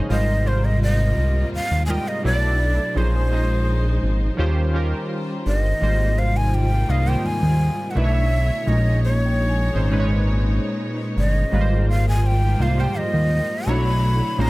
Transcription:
Already playing: A#2 F3 G#3 C#4 D#4 G#4 C5 C#5 D#5 F5
0.09 G#1 G#2 C3 G3 A#3 F4 A#4 C5 D#5
0.44 G#2 G3 F4 A#4 C5
0.65 D#5
0.83 D#5
1.18 C2
1.53 D#2 F5
1.71 D#2
1.86 G#2 G3 F4 A#4 G#5
1.90 D#5 G5
2.08 D#5
2.24 B1 B2 F#3 A3 D4 E4 A4 B4 D5
2.33 D5
2.95 A#1 A#2 F3 G#3 C#4 D#4 G#4 C5
3.31 A#2 F3 C#4 D#4 G#4 D#5
4.03 G#1
4.37 D#2 D#3 G3 C#4 F4 G4 C5
4.73 D#3 C#4 F4 G4 A#4
5.46 G1 D#5
5.81 G#1 G#2 C3 D#3 G3 A#3 F4 C5
6.18 C5 F5
6.37 D#5 G#5
6.54 G5
6.63 F4
6.88 C2 G#2 D#3 G3 A#3 F4 D#5 F5
7.06 G#2 D#3 G3 A#3 F4 C5 G5
7.25 D#2 G#5
7.43 D#2
7.91 B2 F#5
7.95 B1 D3 A3 D4 E4 B4 C#5 E5
8.04 C#5
8.66 A#1 A#2 G#3 C#4 D#4 C#5 D#5
9.04 C#5 D#5
9.26 G5
9.49 G#5
9.73 G#1 A#2 G#3 C#4 D#4 C5
9.90 A#2 G#3 C#4 D#4 B4
10.00 C#5
11.17 G1 D#5
11.51 G#1 G#2 F3 G3 A#3 F4 B4 F5
11.61 C5
11.76 G#4
11.91 F5
12.09 G#5
12.27 G5
12.59 C2 G#2 G3 A#3 F4 C5 F5
12.77 G#2 A#3 F4 G4 C5 G5
12.96 D#2 D#5
13.14 D#2
13.66 B1 B2 D3 F#3 A3 D4 E4 C#5 B5
14.37 A#1 A#2 C#3 G#3 C#4 D#4 C5 A#5

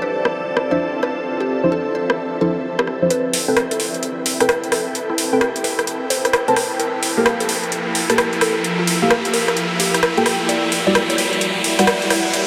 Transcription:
Already playing: C4 F4 G4 A4 D5 A5
0.02 B4
0.25 cross-stick
0.57 cross-stick
0.71 F3 D4 E4 C5 E5
0.81 E5
1.03 B4, cross-stick
1.40 G4
1.64 F3 D4 E4 C5
1.72 A4
1.95 C5
2.10 cross-stick
2.41 F3 D4 E4 A4 C5
2.79 G4, cross-stick
2.87 cross-stick
3.02 F3 D4 E4 C5
3.10 E4 B4 E5, closed hi-hat, riser
3.33 G5, open hi-hat
3.42 B4
3.47 C4 A4 B4 G5
3.57 cross-stick, closed hi-hat
3.71 A4, closed hi-hat
3.80 open hi-hat
3.94 closed hi-hat
4.03 closed hi-hat
4.26 open hi-hat
4.40 C4 A4 B4 G5, cross-stick, closed hi-hat
4.49 cross-stick, closed hi-hat
4.64 closed hi-hat
4.72 A4, cross-stick, open hi-hat
4.95 closed hi-hat
5.09 E4
5.18 open hi-hat
5.33 C4 A4 B4 G5
5.41 G4, cross-stick, closed hi-hat
5.56 closed hi-hat
5.64 B4, open hi-hat
5.79 cross-stick, closed hi-hat
5.87 closed hi-hat
6.10 C5, open hi-hat
6.25 cross-stick, closed hi-hat
6.33 cross-stick, closed hi-hat
6.48 C4 A4 A#4 B4 A5, closed hi-hat
6.56 F3, cross-stick, open hi-hat
6.80 A#4, closed hi-hat
6.88 A#4
7.03 open hi-hat
7.17 A#3 G4 A4 A#4 F5
7.26 cross-stick, closed hi-hat
7.40 A4, closed hi-hat
7.49 open hi-hat
7.63 closed hi-hat
7.72 closed hi-hat
7.95 open hi-hat
8.10 A#3 G4 A4 A#4 A5, cross-stick, closed hi-hat
8.18 cross-stick, closed hi-hat
8.33 closed hi-hat
8.41 A4, cross-stick, open hi-hat
8.64 closed hi-hat
8.79 F4
8.87 open hi-hat
9.02 A#3 G4 A4 F5
9.10 G4, cross-stick, closed hi-hat
9.25 closed hi-hat
9.34 A#4, open hi-hat
9.48 cross-stick, closed hi-hat
9.57 closed hi-hat
9.80 G4, open hi-hat
9.94 cross-stick, closed hi-hat
10.03 cross-stick, closed hi-hat
10.17 A#3 F4 G4 A4 G5, closed hi-hat
10.26 cross-stick, open hi-hat
10.49 E4 D5, closed hi-hat
10.72 open hi-hat
10.87 G3 E4 F#4 D5 F#5
10.91 G4, cross-stick, closed hi-hat
11.10 C#5, closed hi-hat
11.18 open hi-hat
11.33 closed hi-hat
11.41 closed hi-hat
11.64 open hi-hat
11.77 G3 E4 F#4 D5 F#5, cross-stick, closed hi-hat
11.87 cross-stick, closed hi-hat
12.02 closed hi-hat
12.10 C#5, cross-stick, open hi-hat
12.34 closed hi-hat

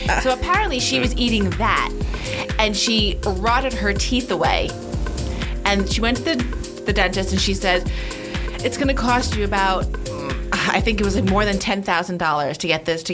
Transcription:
Already playing: D#1 G#3 C4 D#4 C5 G5
0.06 F4, kick, maracas
0.18 G#1 G#4, maracas
0.30 D#4, cross-stick, open hi-hat, maracas
0.43 F4, maracas
0.54 kick, clap, maracas
0.67 G#1, cross-stick, maracas
0.79 F5, mid tom, open hi-hat, maracas
0.92 A#4, maracas
1.03 G#1 D#4 G#4, kick, cross-stick, maracas
1.17 maracas
1.28 mid tom, open hi-hat, maracas
1.41 G#2, cross-stick, maracas
1.52 F4, kick, clap, maracas
1.65 C4, maracas
1.77 D#1 G#4, cross-stick, open hi-hat, maracas
1.90 maracas
2.01 kick, maracas
2.14 G#1, cross-stick, maracas
2.25 C5, mid tom, open hi-hat, maracas
2.39 C5, maracas
2.50 F4, kick, cross-stick, clap, maracas
2.63 G#1 F4, maracas
2.74 open hi-hat, maracas
2.87 cross-stick, maracas
2.98 C2 A#3 D#4 G4 D5, kick, maracas
3.11 maracas
3.23 F4, cross-stick, mid tom, open hi-hat, maracas
3.36 G1, maracas
3.47 kick, clap, maracas
3.60 cross-stick, maracas
3.71 A#1 C5, open hi-hat, maracas
3.84 maracas
3.96 F4, kick, cross-stick, maracas
4.09 C2 G4, maracas
4.20 D#4, open hi-hat, maracas
4.33 F4, cross-stick, maracas
4.44 kick, clap, maracas
4.57 C2, maracas
4.69 F5, cross-stick, mid tom, open hi-hat, maracas
4.82 A#4, maracas
4.92 C2 D#4, kick, maracas
5.06 cross-stick, maracas
5.18 mid tom, open hi-hat, maracas
5.30 G1, maracas
5.42 kick, cross-stick, clap, maracas
5.55 C4, maracas
5.66 A#1 G4, open hi-hat, maracas
5.79 cross-stick, maracas
5.91 kick, maracas
6.04 C2, maracas
6.15 G4, cross-stick, mid tom, open hi-hat, maracas
6.28 D#4, maracas
6.40 F4, kick, clap, maracas
6.52 C2 F4, cross-stick, maracas
6.64 open hi-hat, maracas
6.76 maracas
6.88 F1 G#3 C4 F4, kick, maracas
7.01 cross-stick, maracas
7.13 F4, mid tom, open hi-hat, maracas
7.25 F2, maracas
7.37 kick, cross-stick, clap, maracas
7.50 maracas
7.61 D#1 C5, open hi-hat, maracas
7.75 cross-stick, maracas
7.86 F4, kick, maracas
7.99 F1 G#4, maracas
8.10 D#4, cross-stick, open hi-hat, maracas
8.23 F4, maracas
8.35 kick, clap, maracas
8.47 F1, cross-stick, maracas
8.59 F5, mid tom, open hi-hat, maracas
8.72 A#4, maracas
8.84 F1 D#4, kick, cross-stick, maracas
8.97 maracas
9.08 mid tom, open hi-hat, maracas
9.21 F2, cross-stick, maracas
9.32 F4, kick, clap, maracas
9.45 C4, maracas
9.57 D#1 G#4, cross-stick, open hi-hat, maracas
9.69 maracas
9.81 kick, maracas
9.94 F1, cross-stick, maracas
10.06 C5, mid tom, open hi-hat, maracas
10.18 C5, maracas
10.30 F4, kick, cross-stick, clap, maracas
10.43 F1 F4, maracas
10.54 open hi-hat, maracas
10.67 cross-stick, maracas
10.79 A#1 A#3 D4 A#4, kick, maracas
10.92 maracas
11.03 F4, cross-stick, mid tom, open hi-hat, maracas
11.16 A#2, maracas
11.28 kick, clap, maracas
11.40 cross-stick, maracas
11.52 G#1 C5, open hi-hat, maracas

